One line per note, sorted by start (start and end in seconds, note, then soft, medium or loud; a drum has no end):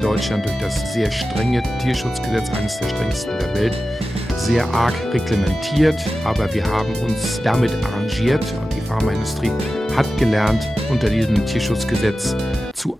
0.00 0.29 C2 loud
0.00 0.43 G2 medium
0.00 0.02 C4 medium
0.00 0.94 C4 medium
0.00 0.16 D4 medium
0.00 0.03 E4 medium
0.00 0.94 E4 medium
0.00 0.03 G4 medium
0.00 0.95 G4 medium
0.00 0.20 C5 medium
0.00 1.97 C5 medium
0.00 closed hi-hat soft
0.04 0.95 D5 medium
0.16 0.77 E5 loud
0.16 snare loud
0.47 0.83 C2 medium
0.47 0.75 E4 medium
0.47 closed hi-hat medium
0.61 closed hi-hat soft
0.76 0.91 D4 medium
0.76 1.23 E5 medium
0.76 kick medium
0.76 closed hi-hat medium
0.91 closed hi-hat soft
1.05 1.30 C2 medium
1.05 kick medium
1.05 closed hi-hat medium
1.21 1.35 C4 medium
1.21 1.36 F#5 medium
1.21 snare soft
1.21 closed hi-hat soft
1.35 1.59 C2 medium
1.35 1.95 G5 medium
1.35 snare medium
1.64 1.89 C2 medium
1.64 1.87 C4 medium
1.64 1.79 D4 medium
1.64 1.88 E4 medium
1.64 1.88 G4 medium
1.64 1.88 B4 medium
1.64 kick medium
1.64 closed hi-hat medium
1.80 closed hi-hat medium
1.94 2.64 B1 medium
1.94 2.62 D4 medium
1.94 2.22 E4 loud
1.94 2.63 F#4 medium
1.94 2.63 A4 medium
1.94 2.63 B4 medium
1.94 2.56 F#5 loud
1.94 kick loud
1.94 closed hi-hat medium
2.23 2.52 D4 medium
2.23 closed hi-hat medium
2.38 closed hi-hat soft
2.53 3.13 E5 medium
2.53 snare medium
2.82 3.19 B1 medium
2.82 3.17 D4 medium
2.82 3.10 E4 medium
2.82 3.17 F#4 medium
2.82 3.17 A4 medium
2.82 3.18 B4 medium
2.82 closed hi-hat medium
2.97 closed hi-hat soft
3.11 3.26 D4 medium
3.11 3.97 D5 medium
3.11 kick medium
3.11 closed hi-hat medium
3.26 4.06 D4 medium
3.26 4.07 F#4 medium
3.26 4.07 A4 medium
3.26 4.07 B4 medium
3.40 3.65 B1 medium
3.40 kick medium
3.40 closed hi-hat medium
3.55 3.70 B3 medium
3.55 closed hi-hat soft
3.70 3.95 B1 loud
3.70 snare soft
4.00 4.24 B1 medium
4.00 snare medium
4.15 snare medium
4.29 4.99 E2 loud
4.29 5.14 B2 medium
4.29 4.64 B3 medium
4.29 4.64 E4 medium
4.29 4.64 G4 medium
4.29 4.65 B4 medium
4.29 kick loud
4.29 crash loud
4.44 4.58 E4 medium
4.59 closed hi-hat medium
4.73 4.96 B3 medium
4.73 4.97 E4 medium
4.73 4.88 G4 medium
4.73 4.97 G4 medium
4.73 4.97 B4 medium
4.73 closed hi-hat medium
4.88 5.02 E4 medium
4.88 5.51 B4 medium
4.88 snare loud
4.88 closed hi-hat medium
5.03 5.94 B3 medium
5.03 5.95 E4 medium
5.03 5.95 G4 medium
5.03 5.95 A4 medium
5.17 5.54 E2 medium
5.17 closed hi-hat medium
5.32 5.46 D4 medium
5.32 closed hi-hat soft
5.46 5.75 E4 medium
5.46 6.07 E5 loud
5.46 kick medium
5.46 closed hi-hat medium
5.76 6.01 E2 medium
5.76 5.90 D4 medium
5.76 kick loud
5.76 closed hi-hat medium
5.92 closed hi-hat soft
6.05 6.30 E2 loud
6.05 6.47 E4 medium
6.05 6.54 D5 medium
6.05 snare loud
6.05 closed hi-hat medium
6.21 closed hi-hat soft
6.36 6.60 E2 medium
6.36 kick medium
6.36 closed hi-hat medium
6.51 6.66 C5 medium
6.51 closed hi-hat medium
6.64 7.35 A1 medium
6.64 7.49 A2 medium
6.64 7.49 E3 medium
6.64 7.33 A3 medium
6.64 7.34 C4 medium
6.64 7.34 E4 medium
6.64 7.34 A4 medium
6.64 7.24 C5 loud
6.64 kick loud
6.64 closed hi-hat loud
6.79 6.93 D4 medium
6.95 closed hi-hat medium
7.09 7.23 E4 medium
7.09 closed hi-hat soft
7.24 7.38 D4 medium
7.24 8.38 B4 medium
7.24 snare loud
7.24 closed hi-hat medium
7.52 7.89 A1 medium
7.52 8.10 A3 medium
7.52 8.10 C4 medium
7.52 8.11 E4 medium
7.52 8.11 A4 medium
7.52 closed hi-hat medium
7.68 7.82 C4 medium
7.68 closed hi-hat soft
7.82 8.10 D4 medium
7.82 kick medium
7.82 closed hi-hat medium
8.12 8.36 A1 medium
8.12 8.26 C4 medium
8.12 kick loud
8.12 closed hi-hat medium
8.27 8.84 A3 medium
8.27 8.84 C4 medium
8.27 8.85 E4 medium
8.27 8.85 A4 loud
8.27 closed hi-hat soft
8.41 8.66 A1 loud
8.41 8.56 C4 medium
8.41 snare loud
8.41 closed hi-hat medium
8.71 8.95 A1 medium
8.71 8.85 D4 medium
8.71 kick medium
8.71 closed hi-hat medium
8.86 closed hi-hat medium
9.00 9.70 D2 medium
9.00 9.85 A2 medium
9.00 9.35 A3 medium
9.00 9.35 D4 medium
9.00 9.35 F#4 medium
9.00 9.36 A4 medium
9.00 kick loud
9.00 closed hi-hat medium
9.15 9.29 E4 medium
9.30 closed hi-hat medium
9.45 9.68 A3 medium
9.45 9.68 D4 medium
9.45 9.59 F#4 medium
9.45 9.68 F#4 medium
9.45 9.68 B4 medium
9.45 closed hi-hat soft
9.59 9.73 E4 medium
9.59 10.21 A4 medium
9.59 snare loud
9.59 closed hi-hat medium
9.73 10.65 A3 medium
9.73 10.66 D4 medium
9.73 10.66 F#4 medium
9.73 10.66 B4 medium
9.89 10.25 D2 medium
9.89 closed hi-hat medium
10.04 10.18 D4 medium
10.04 closed hi-hat soft
10.18 10.46 E4 medium
10.18 10.78 E5 loud
10.18 kick medium
10.18 closed hi-hat medium
10.47 10.72 D2 medium
10.47 10.61 D4 medium
10.47 kick medium
10.47 closed hi-hat medium
10.62 snare soft
10.62 closed hi-hat soft
10.77 11.01 D2 loud
10.77 11.19 E4 medium
10.77 11.25 D5 loud
10.77 snare loud
10.77 closed hi-hat medium
11.06 11.30 D2 medium
11.06 kick loud
11.06 closed hi-hat medium
11.22 11.38 C5 loud
11.22 closed hi-hat medium
11.36 12.06 C2 medium
11.36 12.21 G2 medium
11.36 12.04 G3 medium
11.36 12.05 C4 medium
11.36 12.05 E4 medium
11.36 12.05 G4 medium
11.36 11.95 C5 loud
11.36 kick loud
11.36 closed hi-hat medium
11.50 11.64 D4 medium
11.50 closed hi-hat soft
11.65 closed hi-hat medium
11.80 11.94 E4 medium
11.80 closed hi-hat soft
11.94 12.09 C4 medium
11.94 12.71 B4 medium
11.94 snare loud
11.94 closed hi-hat medium
12.24 12.61 C2 loud
12.24 12.71 G3 medium
12.24 12.71 C4 medium
12.24 12.71 E4 medium
12.24 12.71 A4 medium
12.24 closed hi-hat medium
12.39 12.53 C4 medium
12.39 closed hi-hat soft
12.54 12.71 B3 medium
12.54 kick medium
12.54 closed hi-hat medium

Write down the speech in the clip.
Deutschland durch das sehr strenge Tierschutzgesetz, eines der strengsten der Welt, sehr arg reglementiert, aber wir haben uns damit arrangiert und die Pharmaindustrie hat gelernt, unter diesem Tierschutzgesetz zu